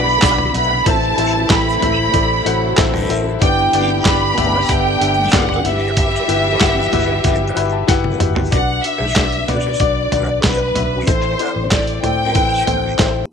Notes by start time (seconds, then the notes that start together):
Already playing: B1 B2 D3 B3 D4 E4 F#4 B4 D5 B5
0.21 B1 B3 D4 F#4 B4 D5, kick, snare, clap, closed hi-hat
0.38 floor tom
0.54 B1 B3 D4 F#4 B4 E5 B5, closed hi-hat
0.86 A1 A2 C3 E3 A3 C4 E4 A4 C5 E5 A5, kick, closed hi-hat
1.17 A1 C4 E4 A4 C5 E5, closed hi-hat
1.50 A1 C4 E4 A4 C5 G5 B5, kick, snare, clap, closed hi-hat
1.81 A1 C4 E4 A4 C5 E5, closed hi-hat, floor tom
2.13 A1 C4 E4 A4 C5 D5, kick, closed hi-hat
2.45 A1 F#3 C4 E4 F#4 A4 C5 F#5, closed hi-hat
2.77 A1 C4 E4 A4 C5 E5, kick, snare, clap, closed hi-hat
2.94 floor tom
3.09 A1 C4 E4 A4 C5 E5, closed hi-hat
3.41 G1 G2 D3 E3 B3 D4 E4 G4 B4 D5 G5, kick, closed hi-hat
3.73 G1 B3 D4 G4 B4 D5, closed hi-hat
4.05 G1 B3 D4 G4 B4 D5 B5, kick, snare, clap, closed hi-hat
4.37 G1 B3 D4 G4 B4 E5, closed hi-hat, floor tom
4.69 G1 D3 B3 D4 G4 B4 E5 G5, kick, closed hi-hat
5.00 G1 B3 D4 G4 B4 E5, closed hi-hat
5.32 G1 B3 D4 G4 B4 D5 F#5, kick, snare, clap, closed hi-hat
5.49 floor tom
5.64 G1 G2 E3 G3 E4 G4 B4 E5 F#5, closed hi-hat
5.97 kick, closed hi-hat
6.28 G1 E4 F#4 G4 B4 E5, closed hi-hat
6.60 G1 E4 F#4 G4 B4 F#5, kick, snare, clap, closed hi-hat
6.92 G1 E4 F#4 G4 B4 E5, closed hi-hat, floor tom
7.24 G1 E4 F#4 G4 B4 E5, kick, closed hi-hat
7.56 G1 E4 F#4 G4 B4 E5 B5, closed hi-hat
7.72 A5
7.88 G1 E4 F#4 G4 B4 F#5 G5, kick, snare, closed hi-hat
8.04 high tom
8.20 G1 E4 F#4 G4 B4 E5, closed hi-hat, mid tom
8.36 floor tom
8.51 B1 B2 D4 F#4 B4 D5 F#5, kick, closed hi-hat
8.83 D4 F#4 B4 E5, closed hi-hat
9.00 B1
9.16 B1 D4 F#4 B4 D5, kick, snare, clap, closed hi-hat
9.32 closed hi-hat
9.48 B2 D4 F#4 B4 D5, closed hi-hat, floor tom
9.80 B1 D4 F#4 B4 D5, kick, closed hi-hat
10.12 B1 D4 F#4 B4 D5, closed hi-hat, floor tom
10.43 B1 D4 F#4 B4 D5, kick, snare, clap, closed hi-hat
10.75 B1 D4 F#4 B4 E5, closed hi-hat, floor tom
11.07 A1 A2 C4 E4 A4 C5, kick, closed hi-hat
11.39 C4 E4 A4 D5, closed hi-hat
11.56 A1
11.71 A1 C4 E4 A4 C5 D5, kick, snare, clap, closed hi-hat
11.87 closed hi-hat
12.03 A2 C4 E4 A4 D5 G5, closed hi-hat, floor tom
12.34 A1 C4 E4 A4 B4, kick, closed hi-hat
12.66 A1 C4 E4 A4 C5, closed hi-hat, floor tom
12.98 A1 C4 E4 A4 C5 E5, kick, snare, clap, closed hi-hat